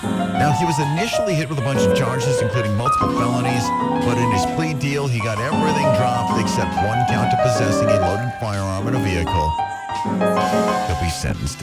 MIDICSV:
0, 0, Header, 1, 2, 480
1, 0, Start_track
1, 0, Tempo, 312989
1, 55, Time_signature, 4, 2, 24, 8
1, 17359, End_track
2, 0, Start_track
2, 0, Title_t, "Upright piano"
2, 0, Program_c, 0, 0
2, 46, Note_on_c, 0, 44, 56
2, 52, Note_on_c, 0, 54, 47
2, 62, Note_on_c, 0, 60, 64
2, 296, Note_on_c, 0, 77, 83
2, 529, Note_off_c, 0, 77, 0
2, 536, Note_on_c, 0, 78, 86
2, 735, Note_off_c, 0, 44, 0
2, 738, Note_off_c, 0, 54, 0
2, 743, Note_off_c, 0, 60, 0
2, 769, Note_off_c, 0, 78, 0
2, 770, Note_on_c, 0, 81, 86
2, 1006, Note_off_c, 0, 81, 0
2, 1021, Note_on_c, 0, 82, 88
2, 1251, Note_on_c, 0, 80, 85
2, 1252, Note_off_c, 0, 82, 0
2, 1486, Note_off_c, 0, 80, 0
2, 1496, Note_on_c, 0, 77, 81
2, 1729, Note_off_c, 0, 77, 0
2, 1733, Note_on_c, 0, 75, 68
2, 2181, Note_off_c, 0, 75, 0
2, 2456, Note_on_c, 0, 73, 79
2, 2675, Note_on_c, 0, 44, 53
2, 2678, Note_on_c, 0, 54, 51
2, 2684, Note_on_c, 0, 71, 91
2, 2689, Note_off_c, 0, 73, 0
2, 2690, Note_on_c, 0, 60, 58
2, 2923, Note_off_c, 0, 71, 0
2, 2928, Note_on_c, 0, 72, 86
2, 3004, Note_off_c, 0, 44, 0
2, 3006, Note_off_c, 0, 54, 0
2, 3012, Note_off_c, 0, 60, 0
2, 3164, Note_on_c, 0, 70, 87
2, 3165, Note_off_c, 0, 72, 0
2, 3403, Note_off_c, 0, 70, 0
2, 3411, Note_on_c, 0, 71, 79
2, 3647, Note_off_c, 0, 71, 0
2, 3649, Note_on_c, 0, 72, 83
2, 3886, Note_off_c, 0, 72, 0
2, 3891, Note_on_c, 0, 73, 99
2, 4037, Note_off_c, 0, 73, 0
2, 4379, Note_on_c, 0, 87, 89
2, 4605, Note_on_c, 0, 49, 52
2, 4612, Note_off_c, 0, 87, 0
2, 4616, Note_on_c, 0, 53, 52
2, 4616, Note_on_c, 0, 84, 101
2, 4623, Note_on_c, 0, 59, 58
2, 4850, Note_off_c, 0, 84, 0
2, 4857, Note_on_c, 0, 85, 106
2, 5091, Note_off_c, 0, 85, 0
2, 5096, Note_on_c, 0, 77, 64
2, 5275, Note_on_c, 0, 79, 61
2, 5311, Note_off_c, 0, 79, 0
2, 5330, Note_off_c, 0, 77, 0
2, 5348, Note_on_c, 0, 80, 91
2, 5577, Note_off_c, 0, 80, 0
2, 5582, Note_on_c, 0, 83, 81
2, 5752, Note_off_c, 0, 49, 0
2, 5758, Note_off_c, 0, 53, 0
2, 5762, Note_off_c, 0, 59, 0
2, 5813, Note_on_c, 0, 49, 52
2, 5814, Note_off_c, 0, 83, 0
2, 5821, Note_on_c, 0, 52, 48
2, 5828, Note_on_c, 0, 82, 78
2, 5834, Note_on_c, 0, 59, 60
2, 5997, Note_on_c, 0, 79, 52
2, 6032, Note_off_c, 0, 79, 0
2, 6057, Note_off_c, 0, 82, 0
2, 6067, Note_on_c, 0, 80, 85
2, 6296, Note_off_c, 0, 80, 0
2, 6310, Note_on_c, 0, 82, 86
2, 6460, Note_off_c, 0, 82, 0
2, 6467, Note_on_c, 0, 83, 77
2, 6619, Note_off_c, 0, 83, 0
2, 6638, Note_on_c, 0, 78, 74
2, 6785, Note_off_c, 0, 78, 0
2, 6789, Note_on_c, 0, 76, 79
2, 7677, Note_off_c, 0, 49, 0
2, 7681, Note_off_c, 0, 52, 0
2, 7685, Note_off_c, 0, 76, 0
2, 7687, Note_off_c, 0, 59, 0
2, 7978, Note_on_c, 0, 85, 86
2, 8213, Note_off_c, 0, 85, 0
2, 8228, Note_on_c, 0, 84, 88
2, 8458, Note_off_c, 0, 84, 0
2, 8458, Note_on_c, 0, 44, 60
2, 8465, Note_on_c, 0, 54, 46
2, 8468, Note_on_c, 0, 81, 99
2, 8472, Note_on_c, 0, 60, 64
2, 8698, Note_off_c, 0, 81, 0
2, 8710, Note_on_c, 0, 82, 102
2, 8939, Note_off_c, 0, 82, 0
2, 8950, Note_on_c, 0, 75, 83
2, 9179, Note_off_c, 0, 75, 0
2, 9187, Note_on_c, 0, 78, 78
2, 9418, Note_off_c, 0, 78, 0
2, 9424, Note_on_c, 0, 82, 89
2, 9626, Note_off_c, 0, 44, 0
2, 9634, Note_off_c, 0, 54, 0
2, 9642, Note_off_c, 0, 60, 0
2, 9649, Note_on_c, 0, 44, 59
2, 9656, Note_off_c, 0, 82, 0
2, 9657, Note_on_c, 0, 54, 51
2, 9665, Note_on_c, 0, 60, 65
2, 9665, Note_on_c, 0, 84, 96
2, 9897, Note_off_c, 0, 84, 0
2, 9900, Note_on_c, 0, 82, 93
2, 10134, Note_off_c, 0, 82, 0
2, 10147, Note_on_c, 0, 80, 90
2, 10340, Note_off_c, 0, 44, 0
2, 10344, Note_off_c, 0, 54, 0
2, 10348, Note_off_c, 0, 60, 0
2, 10378, Note_off_c, 0, 80, 0
2, 10383, Note_on_c, 0, 79, 97
2, 10616, Note_off_c, 0, 79, 0
2, 10628, Note_on_c, 0, 78, 86
2, 10858, Note_on_c, 0, 44, 47
2, 10859, Note_off_c, 0, 78, 0
2, 10868, Note_on_c, 0, 54, 44
2, 10868, Note_on_c, 0, 80, 103
2, 10873, Note_on_c, 0, 60, 49
2, 11076, Note_off_c, 0, 44, 0
2, 11082, Note_off_c, 0, 54, 0
2, 11085, Note_off_c, 0, 60, 0
2, 11098, Note_off_c, 0, 80, 0
2, 11108, Note_on_c, 0, 78, 88
2, 11331, Note_on_c, 0, 75, 82
2, 11339, Note_off_c, 0, 78, 0
2, 11567, Note_on_c, 0, 51, 53
2, 11570, Note_off_c, 0, 75, 0
2, 11574, Note_on_c, 0, 55, 50
2, 11585, Note_on_c, 0, 73, 86
2, 11586, Note_on_c, 0, 61, 61
2, 11817, Note_off_c, 0, 73, 0
2, 11822, Note_on_c, 0, 74, 82
2, 12055, Note_off_c, 0, 74, 0
2, 12073, Note_on_c, 0, 75, 83
2, 12258, Note_off_c, 0, 51, 0
2, 12262, Note_off_c, 0, 55, 0
2, 12268, Note_off_c, 0, 61, 0
2, 12301, Note_off_c, 0, 75, 0
2, 12304, Note_on_c, 0, 79, 88
2, 13441, Note_off_c, 0, 79, 0
2, 13487, Note_on_c, 0, 51, 51
2, 13497, Note_on_c, 0, 55, 48
2, 13509, Note_on_c, 0, 61, 65
2, 13739, Note_on_c, 0, 80, 77
2, 14177, Note_off_c, 0, 51, 0
2, 14182, Note_off_c, 0, 55, 0
2, 14186, Note_off_c, 0, 80, 0
2, 14188, Note_off_c, 0, 61, 0
2, 14216, Note_on_c, 0, 82, 115
2, 14664, Note_off_c, 0, 82, 0
2, 14699, Note_on_c, 0, 79, 82
2, 15145, Note_off_c, 0, 79, 0
2, 15169, Note_on_c, 0, 82, 91
2, 15316, Note_off_c, 0, 82, 0
2, 15408, Note_on_c, 0, 44, 53
2, 15416, Note_on_c, 0, 54, 56
2, 15424, Note_on_c, 0, 60, 55
2, 15655, Note_on_c, 0, 72, 57
2, 15655, Note_on_c, 0, 80, 90
2, 15659, Note_on_c, 0, 75, 69
2, 15660, Note_on_c, 0, 68, 62
2, 15879, Note_off_c, 0, 72, 0
2, 15882, Note_off_c, 0, 80, 0
2, 15891, Note_off_c, 0, 68, 0
2, 15891, Note_off_c, 0, 75, 0
2, 15897, Note_on_c, 0, 84, 107
2, 15902, Note_on_c, 0, 72, 84
2, 15904, Note_on_c, 0, 78, 76
2, 15905, Note_on_c, 0, 80, 90
2, 16105, Note_off_c, 0, 44, 0
2, 16109, Note_off_c, 0, 54, 0
2, 16112, Note_off_c, 0, 80, 0
2, 16119, Note_off_c, 0, 60, 0
2, 16124, Note_off_c, 0, 72, 0
2, 16128, Note_on_c, 0, 44, 47
2, 16129, Note_off_c, 0, 84, 0
2, 16132, Note_on_c, 0, 54, 45
2, 16133, Note_off_c, 0, 78, 0
2, 16135, Note_on_c, 0, 80, 73
2, 16142, Note_on_c, 0, 60, 52
2, 16142, Note_on_c, 0, 75, 60
2, 16144, Note_on_c, 0, 68, 65
2, 16147, Note_on_c, 0, 72, 61
2, 16348, Note_off_c, 0, 44, 0
2, 16350, Note_off_c, 0, 54, 0
2, 16355, Note_off_c, 0, 60, 0
2, 16355, Note_off_c, 0, 80, 0
2, 16358, Note_off_c, 0, 72, 0
2, 16372, Note_off_c, 0, 75, 0
2, 16373, Note_off_c, 0, 68, 0
2, 16378, Note_on_c, 0, 80, 78
2, 16379, Note_on_c, 0, 84, 104
2, 16381, Note_on_c, 0, 72, 79
2, 16383, Note_on_c, 0, 78, 79
2, 17046, Note_off_c, 0, 80, 0
2, 17046, Note_off_c, 0, 84, 0
2, 17047, Note_off_c, 0, 72, 0
2, 17048, Note_off_c, 0, 78, 0
2, 17359, End_track
0, 0, End_of_file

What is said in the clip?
Now, he was initially hit with a bunch of charges, including multiple felonies, but in his plea deal, he got everything dropped except one count of possessing a loaded firearm in a vehicle. He'll be sentenced